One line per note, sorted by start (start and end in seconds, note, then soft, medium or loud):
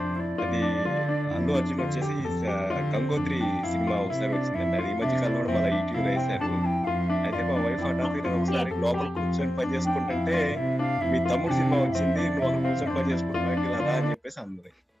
0.00 0.32 F2 medium
0.00 0.11 D4 medium
0.00 0.22 C5 medium
0.16 0.35 E4 medium
0.20 2.03 D5 medium
0.38 0.78 F2 medium
0.38 0.57 F4 medium
0.62 0.81 D4 medium
0.85 1.24 D3 medium
0.85 1.04 F4 medium
1.08 1.27 D4 medium
1.31 1.51 F2 medium
1.31 1.50 E4 medium
1.55 1.73 D4 medium
1.78 2.16 D3 medium
1.78 1.97 F4 medium
2.02 2.20 G4 medium
2.24 2.43 F2 medium
2.24 2.43 A4 medium
2.48 2.66 G4 medium
2.70 3.09 D3 medium
2.70 2.89 F4 medium
2.94 3.12 C4 medium
3.17 3.55 F2 medium
3.17 3.35 D4 medium
3.40 3.59 D4 medium
3.40 3.65 G5 medium
3.63 4.01 F2 medium
3.63 3.82 E4 medium
3.63 4.12 F5 medium
3.87 4.05 F4 medium
4.10 4.48 C3 medium
4.10 4.28 E4 medium
4.10 4.34 E5 medium
4.32 4.51 D4 medium
4.32 4.56 D5 medium
4.54 4.75 F2 medium
4.54 4.74 E4 medium
4.54 4.80 E5 medium
4.79 4.97 F4 medium
4.79 5.01 F5 medium
5.02 5.40 C3 medium
5.02 5.20 D4 medium
5.02 5.25 E5 medium
5.24 5.44 E4 medium
5.24 5.46 D5 medium
5.47 5.67 F2 medium
5.47 5.67 C4 medium
5.47 5.90 E5 medium
5.72 5.90 D4 medium
5.93 6.33 C3 medium
5.93 6.13 E4 medium
5.93 6.17 F5 medium
6.16 6.36 C4 medium
6.16 6.39 G5 medium
6.40 6.79 F2 medium
6.40 6.59 D4 medium
6.40 6.46 A5 medium
6.62 6.82 E4 medium
6.62 6.86 G5 medium
6.62 6.67 A5 medium
6.84 7.25 F2 medium
6.84 7.05 F4 medium
6.84 7.10 F5 medium
7.08 7.28 D4 medium
7.08 7.31 E5 medium
7.31 7.71 F2 medium
7.31 7.51 F4 medium
7.31 7.53 D5 medium
7.31 7.36 E5 medium
7.55 7.75 D4 medium
7.55 8.20 D5 medium
7.78 7.98 F2 medium
7.78 7.97 E4 medium
8.02 8.20 D4 medium
8.25 8.63 F2 medium
8.25 8.43 F4 medium
8.48 8.67 G4 medium
8.71 8.90 F2 medium
8.71 8.90 A4 medium
8.94 9.13 G4 medium
9.16 9.55 F2 medium
9.16 9.35 F4 medium
9.40 9.59 C4 medium
9.63 10.02 F2 medium
9.63 9.82 D4 medium
9.85 10.05 D4 medium
9.85 10.10 G5 medium
10.08 10.48 F2 medium
10.08 10.29 E4 medium
10.08 10.30 F5 medium
10.31 10.52 F4 medium
10.31 10.56 D5 medium
10.55 10.94 C3 medium
10.55 10.75 E4 medium
10.55 10.78 E5 medium
10.79 10.98 D4 medium
10.79 11.02 F5 medium
11.01 11.21 F2 medium
11.01 11.21 E4 medium
11.01 11.26 E5 medium
11.24 11.44 F4 medium
11.24 11.47 F5 medium
11.46 11.87 C3 medium
11.46 11.67 D4 medium
11.46 11.51 A5 medium
11.50 11.69 G5 medium
11.70 11.91 E4 medium
11.70 11.94 F5 medium
11.70 11.74 G5 medium
11.92 12.14 F2 medium
11.92 12.13 C4 medium
11.92 12.17 E5 medium
12.16 12.37 D4 medium
12.16 12.41 D5 medium
12.39 12.79 C3 medium
12.39 12.60 E4 medium
12.39 12.61 E5 medium
12.62 12.83 C4 medium
12.62 12.88 F5 medium
12.86 13.25 F2 medium
12.86 13.06 D4 medium
12.86 12.91 D5 medium
12.90 13.10 C5 medium
13.09 13.29 E4 medium
13.09 14.14 D5 medium
13.33 13.72 F2 medium
13.33 13.53 F4 medium
13.57 13.76 D4 medium
13.79 14.14 D3 medium
13.79 13.99 F4 medium
14.03 14.14 D4 medium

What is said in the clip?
అది అల్లు అర్జున్ వచ్చేసి గంగోత్రి సినిమా ఒకసారి వచ్చిందండి. అది ఈ మధ్య కాలంలో కూడా మళ్ళీ ఈటీవీలో వేశారు. అయితే మా వైఫ్ ఆ టాపిక్ నేను ఒకసారి లోపల కూర్చొని పని చేసుకుంటుంటే మీ తమ్ముడు సినిమా వచ్చింది నువ్వు అక్కడ కూర్చొని పని చేసుకుంటున్నావు అంటే ఇలా రా అని చెప్పేసి అన్నది